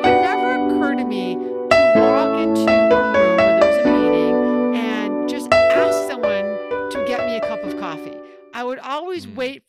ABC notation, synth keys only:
X:1
M:4/4
L:1/8
Q:1/4=126
K:Glyd
V:1 name="Synth keys"
[B,DFGB]8 | [A,CEA=c^c]8 | [B,DFAB]8 | [DFGB]8 |
[DFGd]8 |]